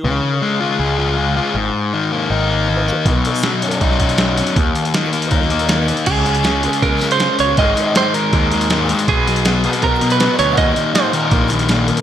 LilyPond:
<<
  \new Staff \with { instrumentName = "Clean electric guitar" } { \time 4/4 \key des \lydian \tempo 4 = 159 r1 | r1 | r1 | r1 |
aes'2 bes'8. c''8. des''8 | ees''4 c''8 bes'2 r8 | aes'2 bes'8. b'8. des''8 | ees''4 c''8 bes'2 r8 | }
  \new Staff \with { instrumentName = "Distorted electric guitar" } { \clef bass \time 4/4 \key des \lydian des4 aes8 f'8 aes'8 f'8 aes8 f'8 | aes,4 ees8 bes8 ees'8 bes8 ees8 bes8 | b,4 fis8 cis'8 dis'8 cis'8 fis8 cis'8 | ees,4 ees8 bes8 ees'8 bes8 ees8 bes8 |
<des aes des'>8 <des aes des'>8 <des aes des'>8 <des aes des'>8 <des aes des'>8 <des aes des'>8 <des aes des'>8 <des aes des'>8 | <aes, ees aes>8 <aes, ees aes>8 <aes, ees aes>8 <aes, ees aes>8 <aes, ees aes>8 <aes, ees aes>8 <aes, ees aes>8 <aes, ees aes>8 | <b, fis b>8 <b, fis b>8 <b, fis b>8 <b, fis b>8 <b, fis b>8 <b, fis b>8 <b, fis b>8 <b, fis b>8 | <ees, bes, ees>8 <ees, bes, ees>8 <ees, bes, ees>8 <ees, bes, ees>8 <ees, bes, ees>8 <ees, bes, ees>8 <ees, bes, ees>8 <ees, bes, ees>8 | }
  \new Staff \with { instrumentName = "Picked electric bass" } { \clef bass \time 4/4 \key des \lydian des,8 r4. des,2 | aes,,8 r4. aes,,2 | b,,8 r4. b,,2 | ees,8 r4. ees,2 |
des,2 des4. des,8 | aes,,8 r4. ees,2 | b,,2 b,4. d,8 | ees,8 r4. bes,,2 | }
  \new DrumStaff \with { instrumentName = "Drums" } \drummode { \time 4/4 r4 r4 r4 r4 | r4 r4 r4 r4 | <hh bd>8 hh8 <hh sn>8 hh16 hh16 <hh bd>16 sn16 <hh bd>16 hh16 <hh sn>8 hh16 hh16 | <hh bd>8 hh16 hh16 <hh sn>8 hh16 hh16 <hh bd>16 sn16 hh16 hh16 <hh sn>8 hh16 hh16 |
<cymc hh bd>8 hh16 hh16 <hh sn>8 hh16 hh16 <hh bd>8 <hh sn>16 hh16 <hh sn>8 hh8 | <hh bd>8 hh8 <hh sn>8 hh8 <hh bd>8 hh16 hh16 <hh sn>8 hh16 hh16 | <hh bd>8 hh16 hh16 <hh sn>8 hh16 hh16 <hh bd>8 hh16 hh16 <hh sn>8 hh8 | <hh bd>8 hh8 <hh sn>8 hh8 <hh bd>8 hh16 hh16 <hh sn>8 hh16 hh16 | }
>>